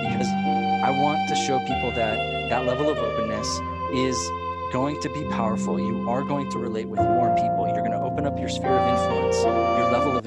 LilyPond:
<<
  \new Staff \with { instrumentName = "Violin" } { \time 4/4 \key bes \major \tempo 4 = 72 g''2 f''4 ees''8 d''8 | c''2.~ c''8 r8 | r2 d''8 bes'8 d''4 | }
  \new Staff \with { instrumentName = "Grand piano" } { \time 4/4 \key bes \major << { r1 | r1 | <f' f''>2 <g' g''>4 <f' f''>4 | } \\ { g,8 <d' f' bes'>4 <d' f' bes'>8 ees,8 <c' g' bes'>4 <c' g' bes'>8 | f,8 <c' f' a'>4 <c' f' a'>8 c,8 <c' f' a'>4 <c' f' a'>8 | \tuplet 3/2 { bes,,8 bes8 c'8 bes8 f,8 d'8 f,8 bes8 c'8 bes8 f,8 d'8 } | } >> }
>>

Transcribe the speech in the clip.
Because I want to show people that that level of openness is going to be powerful. You are going to relate with more people. You're going to open up your sphere of influence, your level of